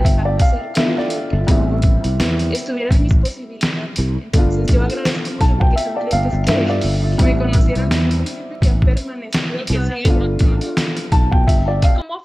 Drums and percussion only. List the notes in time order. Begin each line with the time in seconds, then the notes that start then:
0.05 kick, closed hi-hat
0.39 kick, closed hi-hat
0.75 snare, closed hi-hat
0.97 snare
1.10 closed hi-hat
1.48 kick, closed hi-hat
1.82 kick, closed hi-hat
2.04 closed hi-hat
2.20 snare, closed hi-hat
2.39 closed hi-hat
2.55 closed hi-hat
2.91 kick, closed hi-hat
3.11 kick
3.25 closed hi-hat
3.61 snare, closed hi-hat
3.96 closed hi-hat
4.34 kick, closed hi-hat
4.68 kick, closed hi-hat
4.90 closed hi-hat
5.05 snare, closed hi-hat
5.25 closed hi-hat
5.41 kick, closed hi-hat
5.61 kick
5.78 closed hi-hat
6.11 closed hi-hat
6.47 snare, closed hi-hat
6.69 snare
6.81 open hi-hat
7.19 kick, closed hi-hat
7.53 kick, closed hi-hat
7.75 closed hi-hat
7.91 snare, closed hi-hat
8.11 closed hi-hat
8.26 closed hi-hat
8.62 kick, closed hi-hat
8.82 kick
8.97 closed hi-hat
9.33 snare, closed hi-hat
9.67 closed hi-hat
10.05 kick, closed hi-hat
10.39 kick, closed hi-hat
10.61 closed hi-hat
10.77 snare, closed hi-hat
10.97 closed hi-hat
11.12 kick, closed hi-hat
11.32 kick
11.48 kick, closed hi-hat
11.82 kick, closed hi-hat